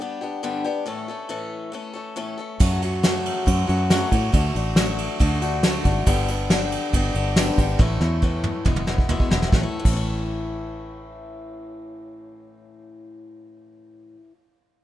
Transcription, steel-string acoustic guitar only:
0.00 0.22 G3 medium
0.00 0.22 B3 medium
0.00 0.21 D4 medium
0.00 0.20 G4 medium
0.21 0.42 G3 medium
0.21 0.43 B3 medium
0.21 0.43 D4 medium
0.21 0.43 G4 medium
0.43 0.65 G2 medium
0.43 0.65 D3 loud
0.43 0.65 G3 medium
0.43 0.64 B3 loud
0.43 0.64 D4 loud
0.43 0.63 G4 loud
0.64 0.86 G3 medium
0.64 0.86 B3 medium
0.64 0.87 D4 medium
0.64 0.87 G4 medium
0.86 1.08 A2 medium
0.86 1.08 E3 medium
0.86 1.08 A3 medium
0.86 1.08 C#4 medium
0.86 1.07 A4 medium
1.08 1.28 A3 medium
1.08 1.28 C#4 medium
1.08 1.29 A4 medium
1.29 1.73 A2 medium
1.29 1.71 E3 medium
1.29 1.73 A3 medium
1.29 1.73 C#4 medium
1.29 1.74 A4 medium
1.72 1.94 E3 medium
1.72 1.95 A3 medium
1.72 1.94 C#4 medium
1.72 1.92 A4 medium
1.93 2.15 A3 soft
1.93 2.16 C#4 medium
1.93 2.16 A4 medium
2.16 2.38 A2 medium
2.16 2.38 E3 loud
2.16 2.38 A3 loud
2.16 2.38 C#4 medium
2.16 2.36 A4 loud
2.38 2.59 A3 soft
2.38 2.60 C#4 medium
2.38 2.60 A4 medium
2.60 2.82 F#2 medium
2.60 2.82 C#3 medium
2.60 2.82 F#3 medium
2.60 2.82 A3 loud
2.60 2.82 C#4 medium
2.60 2.81 F#4 loud
2.82 3.03 F#3 medium
2.82 3.03 A3 medium
2.82 3.03 C#4 medium
2.82 3.04 F#4 medium
3.03 3.47 F#2 medium
3.03 3.47 C#3 medium
3.03 3.45 F#3 medium
3.03 3.46 A3 medium
3.03 3.46 C#4 medium
3.03 3.48 F#4 medium
3.46 3.68 F#3 medium
3.46 3.68 A3 medium
3.46 3.67 C#4 medium
3.46 3.66 F#4 medium
3.67 3.90 F#3 soft
3.67 3.90 A3 medium
3.67 3.90 C#4 medium
3.67 3.90 F#4 medium
3.90 4.12 F#2 loud
3.90 4.12 C#3 loud
3.90 4.12 F#3 medium
3.90 4.11 A3 loud
3.90 4.11 C#4 loud
3.90 4.10 F#4 loud
4.11 4.32 F#3 soft
4.11 4.33 A3 medium
4.11 4.34 C#4 medium
4.11 4.33 F#4 medium
4.32 4.54 D3 medium
4.32 4.55 A3 medium
4.32 4.55 D4 loud
4.32 4.54 F#4 medium
4.55 4.76 A3 soft
4.55 4.77 D4 medium
4.55 4.77 F#4 medium
4.77 5.18 D3 medium
4.77 5.19 A3 medium
4.77 5.21 D4 medium
4.77 5.21 F#4 medium
5.19 5.41 D3 medium
5.19 5.42 A3 medium
5.19 5.41 D4 medium
5.19 5.40 F#4 medium
5.41 5.63 A3 medium
5.41 5.64 D4 medium
5.41 5.63 F#4 medium
5.63 5.85 D3 medium
5.63 5.85 A3 loud
5.63 5.84 D4 loud
5.63 5.83 F#4 loud
5.84 6.07 A3 medium
5.84 6.07 D4 medium
5.84 6.06 F#4 medium
6.06 6.28 G2 medium
6.06 6.28 D3 medium
6.06 6.28 G3 loud
6.06 6.29 B3 loud
6.06 6.29 D4 loud
6.06 6.28 G4 medium
6.29 6.50 G3 medium
6.29 6.50 B3 medium
6.29 6.51 D4 medium
6.29 6.50 G4 medium
6.51 6.94 G2 medium
6.51 6.94 D3 medium
6.51 6.92 G3 medium
6.51 6.93 B3 medium
6.51 6.94 D4 medium
6.51 6.94 G4 loud
6.93 7.15 G3 medium
6.93 7.15 B3 medium
6.93 7.15 D4 medium
6.93 7.13 G4 medium
7.15 7.37 G3 soft
7.15 7.37 B3 medium
7.15 7.37 D4 medium
7.15 7.36 G4 medium
7.37 7.58 G2 medium
7.37 7.59 D3 medium
7.37 7.59 G3 loud
7.37 7.59 B3 medium
7.37 7.58 D4 loud
7.37 7.57 G4 loud
7.58 7.80 G3 medium
7.58 7.80 B3 medium
7.58 7.80 D4 medium
7.58 7.80 G4 medium
7.80 8.01 A2 medium
7.80 8.01 E3 medium
7.80 8.02 A3 loud
7.80 8.01 C#4 medium
7.80 7.99 E4 medium
8.01 8.22 A3 medium
8.01 8.23 C#4 medium
8.01 8.23 E4 medium
8.22 8.66 A2 medium
8.22 8.64 E3 medium
8.22 8.66 A3 medium
8.22 8.66 C#4 medium
8.22 8.66 E4 medium
8.65 8.87 E3 medium
8.65 8.87 G#3 medium
8.65 8.87 B3 medium
8.65 8.86 E4 medium
8.87 9.09 E3 soft
8.87 9.09 G#3 medium
8.87 9.09 B3 medium
8.87 9.09 E4 medium
9.09 9.31 E2 medium
9.09 9.31 B2 medium
9.09 9.31 E3 loud
9.09 9.31 G#3 loud
9.09 9.30 B3 medium
9.09 9.29 E4 loud
9.30 9.51 E3 medium
9.30 9.53 G#3 medium
9.30 9.53 B3 medium
9.30 9.52 E4 medium
9.47 9.79 A2 medium
9.52 9.85 E3 medium
9.52 9.89 A3 medium
9.60 9.92 C#4 medium
9.60 9.96 E4 medium
9.79 14.15 A2 medium
9.85 14.20 E3 medium
9.89 14.24 A3 medium
9.89 14.28 C#4 medium
9.96 14.32 E4 loud

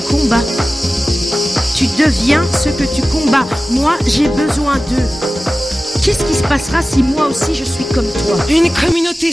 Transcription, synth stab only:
0.34 0.46 F3 medium
0.34 0.46 G#3 medium
0.34 0.46 A#3 medium
0.34 0.46 C#4 medium
0.34 0.46 G#4 medium
0.47 1.05 F3 medium
0.47 1.05 G#3 medium
0.47 1.05 A#3 medium
0.47 1.05 C#4 medium
0.47 1.06 G#4 loud
1.07 1.29 F3 medium
1.07 1.29 G#3 medium
1.07 1.29 A#3 medium
1.07 1.29 C#4 medium
1.07 1.29 G#4 medium
1.32 1.46 F3 medium
1.32 1.47 G#3 medium
1.32 1.47 A#3 medium
1.32 1.47 C#4 medium
1.32 1.47 G#4 medium
2.29 2.44 F3 loud
2.29 2.44 G#3 medium
2.29 2.44 A#3 medium
2.29 2.44 C#4 medium
2.29 2.44 G#4 loud
2.67 3.00 F3 medium
2.67 3.00 G#3 medium
2.67 3.00 A#3 medium
2.67 3.00 C#4 medium
2.67 3.00 C5 medium
3.02 3.24 F3 medium
3.02 3.24 G#3 medium
3.02 3.24 C4 medium
3.02 3.24 D#4 medium
3.02 3.24 G#4 medium
3.27 3.41 F3 medium
3.27 3.42 G#3 medium
3.27 3.42 C4 medium
3.27 3.42 D#4 medium
3.27 3.42 G#4 medium
4.24 4.36 F3 medium
4.24 4.36 G#3 medium
4.24 4.36 C4 medium
4.24 4.36 D#4 medium
4.24 4.36 G#4 medium
4.37 4.95 F3 loud
4.37 4.95 G#3 medium
4.37 4.95 C4 medium
4.37 4.96 D#4 medium
4.37 4.96 G#4 loud
4.97 5.19 F3 medium
4.97 5.19 G#3 medium
4.97 5.19 C4 medium
4.97 5.19 D#4 medium
4.97 5.19 G#4 medium
5.22 5.37 F3 medium
5.22 5.37 G#3 medium
5.22 5.37 C4 medium
5.22 5.37 D#4 medium
5.22 5.37 G#4 medium
6.19 6.31 F3 medium
6.19 6.31 G#3 medium
6.19 6.31 C4 medium
6.19 6.31 D#4 medium
6.19 6.32 G#4 loud
6.32 6.90 F3 loud
6.32 6.90 G#3 medium
6.32 6.90 C4 medium
6.32 6.91 D#4 medium
6.32 6.91 G#4 loud
6.93 7.14 F3 medium
6.93 7.14 G#3 medium
6.93 7.14 A#3 medium
6.93 7.14 C#4 medium
6.93 7.14 G#4 medium
7.17 7.32 F3 medium
7.17 7.32 G#3 medium
7.17 7.32 A#3 medium
7.17 7.32 C#4 medium
7.17 7.32 G#4 medium
8.15 8.26 F3 medium
8.15 8.26 G#3 medium
8.15 8.26 A#3 medium
8.15 8.27 C#4 medium
8.15 8.27 G#4 medium
8.28 8.85 F3 medium
8.28 8.85 G#3 medium
8.28 8.86 A#3 medium
8.28 8.86 C#4 medium
8.28 8.86 G#4 loud
8.88 8.92 F3 medium
8.88 8.92 G#3 medium
8.88 8.92 A#3 medium
8.88 8.92 C#4 medium
8.88 8.92 G#4 medium

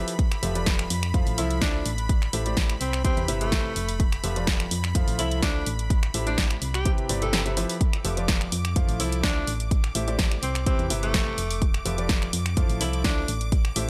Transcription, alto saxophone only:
1.38 1.58 E4 medium
1.62 1.91 D4 medium
2.81 3.02 C4 loud
3.05 3.25 C4 loud
3.41 4.05 A3 loud
5.19 5.39 E4 medium
5.43 5.72 D4 loud
6.27 6.47 D4 medium
6.74 6.91 G4 loud
7.22 7.57 A4 medium
9.00 9.20 E4 medium
9.24 9.53 D4 loud
10.43 10.64 C4 medium
10.66 10.87 C4 medium
11.03 11.67 A3 loud
12.81 13.01 E4 medium
13.05 13.33 D4 loud

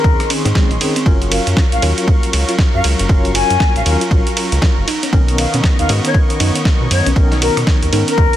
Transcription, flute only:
0.00 0.30 A#4 medium
1.32 1.47 F5 medium
1.72 1.83 F5 medium
2.74 2.85 F5 loud
3.35 3.73 G#5 loud
3.76 3.82 F5 medium
3.86 3.96 F5 medium
5.38 5.54 F5 medium
5.79 5.90 F5 medium
6.04 6.15 C#5 medium
6.91 7.06 C#5 medium
7.42 7.57 A#4 loud
8.08 8.37 A#4 medium

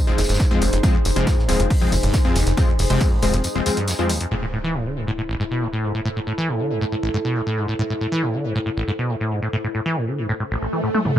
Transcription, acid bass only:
0.07 0.13 F1 loud
0.18 0.22 D#2 loud
0.29 0.41 G2 medium
0.40 0.46 F2 loud
0.51 0.63 F2 medium
0.61 0.71 D#2 loud
0.73 0.79 F2 medium
0.83 0.87 F2 loud
0.94 0.98 F2 medium
1.05 1.11 F2 medium
1.16 1.28 C3 loud
1.27 1.40 F2 medium
1.38 1.50 A#2 medium
1.49 1.58 D#2 loud
1.60 1.63 F2 loud
1.70 1.74 F2 medium
1.82 1.87 F1 loud
1.92 1.96 D#2 loud
2.03 2.15 G2 medium
2.14 2.20 F2 loud
2.25 2.37 F2 medium
2.36 2.45 D#2 loud
2.47 2.53 F2 medium
2.57 2.61 F2 loud
2.68 2.72 F2 medium
2.79 2.85 F2 medium
2.90 3.02 C3 loud
3.01 3.13 F2 medium
3.12 3.24 A#2 medium
3.23 3.32 D#2 loud
3.34 3.37 F2 loud
3.44 3.48 F2 medium
3.55 3.61 F1 loud
3.66 3.70 D#2 loud
3.77 3.89 G2 medium
3.88 3.94 F2 loud
3.99 4.11 F2 medium
4.10 4.19 D#2 loud
4.21 4.26 F2 medium
4.31 4.35 A2 loud
4.42 4.46 A2 medium
4.53 4.59 A2 medium
4.64 4.76 E3 loud
4.75 4.87 A2 medium
4.86 4.98 D3 medium
4.96 5.06 G#2 medium
5.07 5.11 A2 loud
5.18 5.22 A2 medium
5.29 5.35 A1 medium
5.40 5.44 G#2 loud
5.51 5.63 B2 medium
5.62 5.68 A2 medium
5.73 5.85 A2 medium
5.83 5.93 G#2 loud
5.95 6.00 A2 medium
6.05 6.09 A2 loud
6.16 6.20 A2 medium
6.27 6.33 A2 medium
6.38 6.50 E3 loud
6.49 6.61 A2 medium
6.60 6.72 D3 medium
6.70 6.80 G#2 loud
6.81 6.85 A2 loud
6.92 6.96 A2 medium
7.03 7.09 A1 loud
7.14 7.17 G#2 loud
7.25 7.37 B2 medium
7.36 7.42 A2 medium
7.47 7.59 A2 medium
7.57 7.66 G#2 loud
7.68 7.74 A2 medium
7.79 7.83 A2 loud
7.90 7.94 A2 medium
8.01 8.07 A2 medium
8.12 8.24 E3 loud
8.23 8.35 A2 medium
8.34 8.46 D3 medium
8.44 8.53 G#2 loud
8.55 8.59 A2 loud
8.66 8.70 A2 medium
8.77 8.83 A1 loud
8.88 8.91 G#2 loud
8.99 9.11 B2 medium
9.09 9.16 A2 medium
9.21 9.33 A2 medium
9.31 9.40 G#2 loud
9.42 9.48 A2 medium
9.53 9.57 A2 loud
9.64 9.68 A2 medium
9.75 9.81 A2 medium
9.86 9.98 E3 loud
9.96 10.09 A2 medium
10.07 10.20 D3 medium
10.18 10.27 G#2 loud
10.29 10.33 A2 loud
10.40 10.44 A2 medium
10.51 10.57 A1 loud
10.62 10.68 A1 medium
10.73 10.82 E3 medium
10.83 10.89 A2 medium
10.94 11.00 A3 loud
11.05 11.11 A2 medium

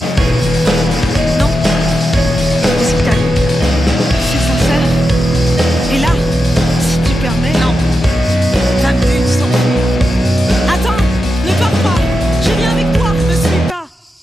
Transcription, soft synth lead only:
0.19 0.88 B4 loud
1.17 1.43 D#5 loud
1.41 2.18 E5 loud
2.17 2.68 C#5 medium
2.66 3.13 B4 loud
3.15 3.83 B4 medium
4.12 4.63 E5 loud
4.61 5.13 C#5 loud
5.11 6.08 B4 loud
6.10 6.78 B4 medium
8.04 8.55 D#5 loud
8.54 9.03 C#5 loud
9.02 9.50 B4 medium
9.51 10.02 B4 medium
10.01 10.74 D#5 medium
11.99 12.50 E5 loud
12.48 12.98 C#5 loud
12.96 13.70 B4 medium

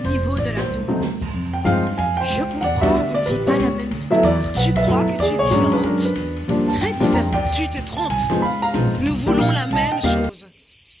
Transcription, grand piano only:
0.05 0.35 C5 medium
0.38 0.58 D5 medium
0.58 0.99 C5 medium
0.88 1.00 F#3 medium
0.88 1.00 A3 medium
0.88 1.00 C4 soft
0.88 1.00 D#4 medium
1.53 1.66 G5 medium
1.64 1.83 F3 medium
1.64 1.83 G#3 medium
1.64 1.83 C4 medium
1.64 1.83 D#4 medium
1.64 1.98 F5 medium
1.98 2.59 F5 medium
1.98 2.16 G#5 medium
2.17 2.60 C5 medium
2.17 2.63 G5 loud
2.61 3.13 D5 medium
2.61 2.80 F#5 loud
2.81 2.93 G3 medium
2.81 2.93 B3 medium
2.81 2.93 D4 medium
2.81 2.93 F#4 medium
2.81 3.15 E5 medium
3.14 3.27 D5 medium
3.26 3.46 G4 medium
3.26 3.45 B4 medium
3.47 3.58 G3 medium
3.47 3.58 B3 medium
3.47 3.58 C#4 medium
3.47 3.58 G4 medium
3.47 3.77 C#5 medium
4.10 4.22 F#3 medium
4.10 4.22 A3 medium
4.10 4.22 B3 medium
4.10 4.22 E4 medium
4.10 4.24 E5 medium
4.24 4.54 D5 medium
4.57 4.76 B4 medium
4.57 4.62 F#5 medium
4.77 5.18 B4 medium
4.77 5.22 E5 medium
4.87 5.05 F#3 medium
4.87 5.06 A3 medium
4.87 5.06 B3 medium
4.87 5.06 E4 medium
5.20 5.81 G#4 medium
5.20 5.25 D5 loud
5.39 5.73 C#5 loud
5.50 5.99 F#3 medium
5.50 5.99 G#3 medium
5.50 6.00 C#4 medium
5.50 5.85 D4 medium
5.73 5.84 B4 medium
5.86 6.46 D4 medium
5.86 6.04 A#4 medium
6.05 6.34 B4 medium
6.48 6.66 F3 medium
6.48 6.67 G3 medium
6.48 6.67 A#3 medium
6.48 6.67 D4 medium
6.68 6.73 A5 medium
6.81 7.13 G5 medium
7.00 7.11 F3 medium
7.00 7.11 G3 medium
7.00 7.11 A#3 medium
7.00 7.12 D4 medium
7.14 7.32 G5 medium
7.14 7.34 A#5 medium
7.33 7.75 D5 medium
7.33 7.74 G5 loud
7.97 8.02 A5 medium
8.10 8.43 G#5 medium
8.30 8.41 F3 medium
8.30 8.41 G#3 medium
8.30 8.41 B3 medium
8.30 8.41 D#4 medium
8.42 8.62 F5 medium
8.42 8.63 B5 medium
8.62 9.04 F5 medium
8.62 9.03 A#5 loud
8.74 8.92 F3 medium
8.74 8.92 G#3 soft
8.74 8.92 B3 soft
8.74 8.92 D#4 medium
9.26 9.37 D#3 medium
9.26 9.37 G3 medium
9.26 9.37 A#3 medium
9.26 9.38 D4 medium
9.26 9.39 G5 medium
9.40 9.69 F5 medium
9.73 10.29 D#5 medium
9.73 9.92 A5 medium
9.92 9.97 G5 medium
10.03 10.21 D#3 medium
10.03 10.21 G3 medium
10.03 10.21 A#3 medium
10.03 10.21 D#4 medium
10.03 10.29 F5 medium

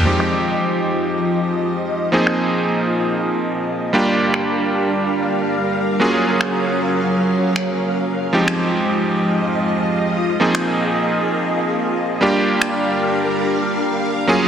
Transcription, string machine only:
0.06 2.11 F3 medium
0.06 3.90 F4 medium
0.06 3.90 D#5 medium
2.12 3.92 A#3 medium
3.94 5.99 G3 medium
3.94 5.99 D4 medium
3.94 8.29 A#4 medium
3.94 8.29 F5 medium
6.01 8.31 F#3 medium
6.01 8.31 C#4 medium
8.33 10.38 F3 medium
8.33 10.38 G#3 medium
8.33 12.17 F4 medium
8.33 12.17 D#5 medium
10.40 12.20 A#3 medium
10.40 12.20 G#4 medium
12.21 14.26 G3 medium
12.21 14.26 D4 medium
12.21 14.26 A#4 medium
12.21 14.48 F5 medium
14.28 14.48 F#3 medium
14.28 14.48 C#4 medium
14.28 14.48 A#4 medium

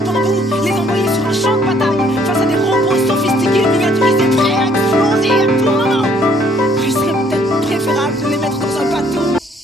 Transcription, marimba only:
0.00 0.14 G4 medium
0.15 0.39 G4 loud
0.33 0.57 C4 medium
0.51 0.75 D4 medium
0.70 0.94 C4 loud
0.88 1.12 A4 medium
1.07 1.31 E4 medium
1.25 1.43 G4 loud
1.44 1.67 G4 loud
1.62 1.86 C4 medium
1.80 2.04 D4 medium
1.99 2.23 C4 loud
2.17 2.41 A4 medium
2.36 2.59 E4 medium
2.54 2.71 G4 loud
2.73 2.96 G4 loud
2.91 3.15 C4 loud
3.10 3.33 D4 loud
3.28 3.51 C4 loud
3.46 3.70 A4 loud
3.65 3.88 E4 loud
3.83 4.00 G4 loud
4.01 4.25 G4 loud
4.20 4.43 C4 loud
4.38 4.62 D4 loud
4.56 4.80 C4 loud
4.75 4.99 A4 loud
4.93 5.17 E4 loud
5.11 5.29 G4 loud
5.30 5.54 G4 loud
5.48 5.72 C4 medium
5.67 5.91 D4 loud
5.85 6.09 C4 loud
6.04 6.28 A4 medium
6.22 6.46 E4 medium
6.40 6.58 G4 loud
6.59 6.83 G4 loud
6.77 7.01 C4 medium
6.95 7.19 D4 medium
7.14 7.38 C4 loud
7.33 7.56 A4 medium
7.51 7.75 E4 medium
7.69 7.86 G4 medium
7.88 8.11 G4 medium
8.06 8.30 C4 medium
8.24 8.48 D4 medium
8.43 8.67 C4 medium
8.61 8.85 A4 medium
8.80 9.04 G4 medium
8.98 9.22 E4 medium
9.17 9.34 F4 loud
9.35 9.38 F4 loud

